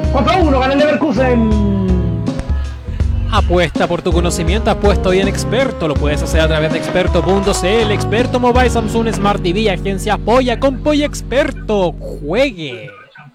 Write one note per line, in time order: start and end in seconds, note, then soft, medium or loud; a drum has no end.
0.00 0.72 D#3 medium
0.00 0.72 G#3 medium
0.00 0.72 C#4 medium
0.00 0.45 D#4 loud
0.00 0.72 F#4 medium
0.00 0.73 B4 medium
0.00 kick loud
0.04 0.54 B1 loud
0.04 closed hi-hat medium
0.42 0.92 F#4 loud
0.42 kick loud
0.42 snare soft
0.42 closed hi-hat medium
0.79 snare loud
0.79 closed hi-hat medium
1.14 1.46 C#2 medium
1.14 1.70 C#3 medium
1.14 1.70 F#3 medium
1.14 1.71 B3 medium
1.14 1.71 E4 medium
1.14 1.86 E4 medium
1.14 1.71 G#4 medium
1.14 closed hi-hat medium
1.51 1.82 A1 loud
1.51 kick medium
1.51 closed hi-hat medium
1.87 2.20 A1 medium
1.87 2.34 C#3 medium
1.87 2.35 F#3 medium
1.87 2.35 B3 medium
1.87 2.35 E4 medium
1.87 2.36 G#4 medium
1.87 kick medium
1.87 closed hi-hat medium
2.27 snare loud
2.27 closed hi-hat medium
2.49 kick medium
2.64 closed hi-hat medium
2.88 2.98 E1 medium
3.00 3.50 F#1 loud
3.00 kick loud
3.00 closed hi-hat medium
3.38 kick loud
3.38 closed hi-hat medium
3.75 snare loud
3.75 closed hi-hat medium
4.10 4.42 G#1 medium
4.10 4.40 D#3 medium
4.10 4.40 G#3 medium
4.10 4.83 G#3 medium
4.10 4.40 C#4 medium
4.10 4.41 F#4 medium
4.10 4.41 A#4 medium
4.10 kick medium
4.10 closed hi-hat medium
4.47 5.09 F#1 medium
4.47 kick medium
4.47 closed hi-hat medium
4.84 5.20 E3 medium
4.84 5.26 A#3 medium
4.84 5.21 D4 medium
4.84 5.22 G4 medium
4.84 5.31 A4 medium
4.84 5.22 C5 medium
4.84 kick medium
4.84 closed hi-hat medium
5.09 closed hi-hat soft
5.21 5.53 C2 medium
5.21 5.68 E3 medium
5.21 5.68 A3 medium
5.21 5.60 C4 medium
5.21 5.69 D4 medium
5.21 5.69 G4 medium
5.21 5.69 C5 medium
5.21 snare loud
5.21 closed hi-hat medium
5.59 5.79 D2 loud
5.59 5.99 C4 medium
5.59 closed hi-hat medium
5.95 6.46 B1 loud
5.95 7.01 D#3 medium
5.95 7.02 G#3 medium
5.95 7.02 C#4 medium
5.95 6.34 C#4 loud
5.95 7.02 F#4 medium
5.95 7.02 B4 medium
5.95 kick loud
5.95 closed hi-hat medium
6.33 7.10 D#4 loud
6.33 kick medium
6.33 closed hi-hat medium
6.70 snare loud
6.70 closed hi-hat medium
7.07 7.38 C#2 medium
7.07 7.48 E4 medium
7.07 kick medium
7.07 closed hi-hat medium
7.43 7.76 A1 medium
7.43 8.19 F#4 loud
7.43 closed hi-hat medium
7.80 8.12 A1 medium
7.80 8.37 D#3 medium
7.80 8.37 G#3 medium
7.80 8.37 C#4 medium
7.80 8.37 F#4 medium
7.80 8.38 B4 medium
7.80 closed hi-hat medium
8.18 8.38 G#1 medium
8.18 snare loud
8.18 closed hi-hat medium
8.50 12.40 D#3 medium
8.50 12.42 G#3 medium
8.55 12.45 F#1 loud
8.55 12.44 C#4 medium
8.55 12.47 F#4 medium
8.55 kick loud
8.55 crash medium
8.60 12.49 A#4 loud